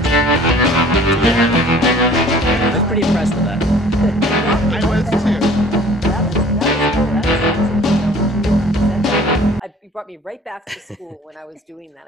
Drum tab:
HH |o-o-o-o-o-o-o---|o-o-o-o-o-o-o-o-|o-o-o-o-o-o-o-o-|o-o-o-o-o-o-o-o-|
SD |----o-------o-oo|----o-------o---|----o-------o---|----o-------o---|
BD |o--o--o-o-------|o-------o-o---o-|o-------o-o---o-|o-------o-o---o-|